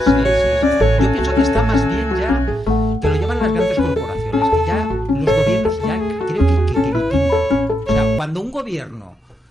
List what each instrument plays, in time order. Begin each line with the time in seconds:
Already playing: woodwind section A3 F#4 G#5, soprano saxophone B4
0.06 upright bass A1, felt piano C#4
0.25 felt piano F#4, soprano saxophone C#5
0.44 upright bass C#2
0.62 felt piano C#4, soprano saxophone D5
0.80 upright bass A1, felt piano A4, soprano saxophone C#5
0.99 felt piano C#4, soprano saxophone A4
1.18 upright bass C#2, felt piano F#4
1.32 celesta C#5
1.37 felt piano C#4
1.55 upright bass A1, felt piano A4
1.74 felt piano C#4
1.92 upright bass C#2
2.11 felt piano F#4
2.29 upright bass B1, felt piano C#4
2.48 upright bass A1, felt piano G#4
2.66 upright bass A1, felt piano A3, celesta F#5
3.03 upright bass E2, soprano saxophone G#4, felt piano A4
3.21 soprano saxophone A4
3.40 upright bass A1, felt piano A3
3.59 felt piano A4, soprano saxophone C#5
3.77 upright bass E2, felt piano C#4, soprano saxophone B4
3.96 soprano saxophone A4, felt piano A4
4.15 upright bass A1
4.32 felt piano C#4, soprano saxophone A4
4.42 celesta A5
4.52 upright bass E2, felt piano A4
4.71 felt piano A3
4.90 upright bass A1, felt piano F#4
5.09 felt piano C#4
5.26 upright bass A1, felt piano A4, soprano saxophone C#5
5.46 felt piano A3
5.65 upright bass E2, felt piano A4
5.80 felt piano A3, soprano saxophone A4
6.00 upright bass A1, soprano saxophone G#4
6.19 felt piano F#4, soprano saxophone A4
6.37 upright bass E2, felt piano C#4, soprano saxophone G#4
6.57 felt piano F#4
6.74 upright bass A1, felt piano C#4, soprano saxophone A4
6.92 felt piano E4, soprano saxophone B4
7.11 upright bass E2, felt piano C#4, soprano saxophone C#5
7.30 felt piano A4, celesta B5
7.50 upright bass A1, felt piano C#4
7.69 felt piano A4
7.86 upright bass A1, felt piano A3, soprano saxophone C#5